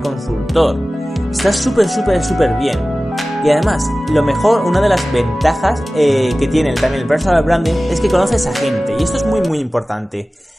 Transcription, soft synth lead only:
1.84 2.75 F#5 loud
2.74 3.11 E5 medium
3.12 3.20 G5 medium
3.18 3.64 G#5 loud
3.63 6.76 B5 loud
7.66 8.51 B4 loud
8.55 9.46 C#5 loud
9.45 9.48 D5 loud

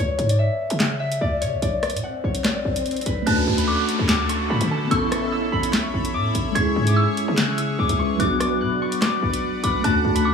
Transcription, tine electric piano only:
3.22 4.86 A3 medium
3.22 4.87 C#4 medium
3.28 4.89 D4 medium
3.28 4.90 F#4 medium
4.87 6.50 B3 medium
4.87 6.51 C#4 medium
4.93 6.53 E4 medium
4.93 6.54 A4 medium
6.51 7.94 G#3 medium
6.51 7.96 C#4 medium
6.57 7.97 E4 medium
6.57 7.99 G#4 medium
7.97 8.19 G#3 medium
7.97 8.19 C#4 soft
7.97 8.20 E4 soft
8.01 8.21 B4 medium
8.16 9.79 F#3 medium
8.16 9.80 B3 medium
8.21 9.82 D4 medium
8.21 9.83 F#4 medium
9.80 10.34 A3 medium
9.80 10.34 C#4 medium
9.86 10.34 D4 medium
9.86 10.34 F#4 medium

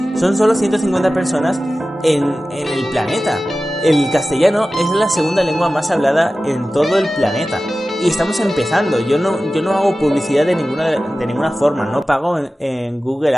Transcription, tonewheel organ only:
0.00 0.92 E3 medium
0.00 0.92 A3 medium
0.00 0.92 C4 medium
0.00 0.92 G4 medium
0.97 1.38 F#3 soft
0.97 1.38 A#3 medium
0.97 1.37 C4 soft
0.97 1.38 D#5 medium
1.38 5.92 F3 medium
1.38 5.90 C4 medium
1.38 5.92 D4 medium
1.38 5.91 A4 medium
5.91 10.89 G3 medium
5.91 10.89 C4 medium
5.91 10.90 E4 medium
5.91 10.90 A4 medium
10.94 12.02 G3 medium
10.94 12.02 C4 medium
10.94 12.02 E4 medium
10.94 12.02 A4 medium

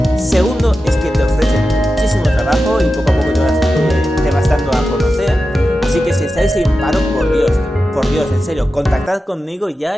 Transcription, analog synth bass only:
0.05 0.15 B1 loud
0.32 0.43 C#2 loud
0.60 0.70 C#2 loud
0.87 0.98 G#1 loud
1.15 1.25 G#1 loud
1.28 1.39 G#1 medium
1.42 1.53 G#1 loud
1.56 1.67 G#2 loud
1.70 1.80 G#1 loud
1.97 2.08 G#1 loud
2.11 2.22 G#2 loud
2.25 2.36 G#1 loud
2.52 2.63 A#1 loud
2.80 2.91 A#1 loud
3.07 3.18 D#2 loud
3.35 3.46 D#2 medium
3.49 3.59 D#2 medium
3.62 3.73 D#2 loud
3.76 3.87 D#3 loud
3.90 4.01 D#2 loud
4.18 4.28 F#1 loud
4.31 4.42 F#2 loud
4.45 4.56 F#1 loud
4.73 4.83 G#1 medium
5.00 5.11 G#1 loud
5.28 5.38 F#1 loud
5.55 5.66 F#2 medium
5.83 5.93 F#1 loud
6.10 6.21 F#2 loud
6.38 6.48 F#1 loud
6.65 6.76 F#1 loud
6.93 7.03 G#1 medium
7.20 7.31 G#1 medium
7.48 7.58 F#1 loud
7.75 7.86 F#2 medium
8.03 8.14 F#1 loud
8.30 8.41 F#2 loud
8.58 8.69 F#1 medium
8.86 8.96 F#1 loud

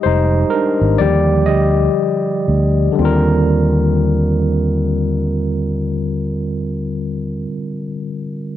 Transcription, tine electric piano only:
0.00 0.48 G3 medium
0.00 0.48 G#3 soft
0.00 0.06 D#4 medium
0.00 1.01 G4 medium
0.00 0.53 C5 medium
0.00 1.01 D#5 medium
0.06 0.50 D#4 medium
0.50 0.97 D4 medium
0.50 1.00 A#4 medium
0.98 2.44 D3 medium
0.98 2.43 F3 medium
0.98 2.43 G3 soft
0.98 1.46 G4 medium
0.98 1.49 D5 medium
1.46 2.44 G4 medium
1.46 2.42 D#5 medium
2.92 7.37 D3 medium
2.92 7.41 G3 medium
2.99 7.44 C4 medium
2.99 7.47 F4 medium
3.05 7.50 A#4 medium

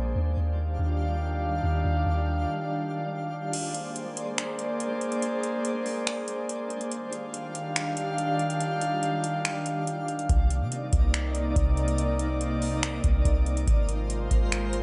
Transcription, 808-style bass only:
0.00 0.15 A#1 medium
0.15 0.36 D#2 loud
0.37 0.77 D#2 loud
0.79 1.60 D#2 loud
1.63 1.84 D#2 loud
1.84 2.05 D#2 loud
2.06 2.46 D#2 loud
10.29 10.63 C2 loud
10.61 10.91 C3 medium
10.93 11.54 C2 loud
11.56 13.00 C2 loud
13.04 13.24 C2 loud
13.25 13.66 C2 loud
13.68 14.28 G#1 loud
14.31 14.83 G#1 loud

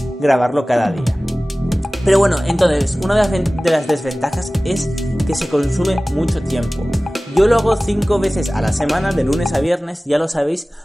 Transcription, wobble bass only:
1.07 1.83 E1 loud
1.94 2.79 B1 loud
2.81 3.57 E1 loud
4.55 5.31 E1 loud
5.63 6.27 B1 medium
6.28 7.05 E1 loud
7.37 8.01 G1 medium
8.02 8.79 G1 loud
8.89 9.66 D1 loud

